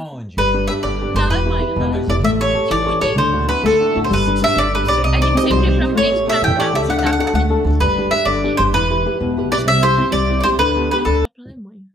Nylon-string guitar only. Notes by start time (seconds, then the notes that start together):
0.38 G3
0.54 D4 G4 B4
0.69 D4 G4 B4
0.84 D3
1.01 D4 G4 B4
1.16 D4 G4 B4
1.30 E3
1.46 E4 G4 B4
1.60 E4 G4 B4
1.76 B2
1.94 E4 G4 B4
2.09 E4 G4 B4
2.23 A3
2.40 G4 A4 C#5
2.55 G4 A4 C#5
2.70 E3
2.85 G4 A4 C#5
3.01 G4 A4 C#5
3.16 D3
3.33 D4 E4 F#4
3.48 D4 E4 F#4
3.63 A3
3.79 D4 E4 F#4
3.95 D4 E4 F#4
4.10 G3
4.27 D4 G4 B4
4.41 D4 G4 B4
4.56 D3
4.74 D4 G4 B4
4.89 D4 G4 B4
5.05 C3
5.20 C4 D#4 G4
5.34 C4 D#4 G4
5.50 G3
5.65 C4 D#4 G4
5.80 C4 D#4 G4
5.95 A3
6.12 G4 A4 C#5
6.27 G4 A4 C#5
6.42 E3
6.58 G4 A4 C#5
6.74 G4 A4 C#5
6.88 D3
7.03 D4 F#4 A4
7.19 D4 F#4 A4
7.34 A3
7.49 D4 F#4 A4
7.66 D4 F#4 A4
7.82 G3
7.98 D4 G4 B4
8.12 D4 G4 B4
8.28 D3
8.44 D4 G4 B4
8.58 D4 G4 B4
8.73 E3
8.90 E4 G4 B4
9.06 E4 G4 B4
9.20 B2
9.37 E4 G4 B4
9.52 E4 G4 B4
9.65 C3
9.82 C4 E4 G4
9.98 C4 E4 G4
10.12 G3
10.29 C4 E4 G4
10.44 C4 E4 G4
10.59 D3
10.76 B3 D4 G4
10.92 B3 D4 G4
11.07 D3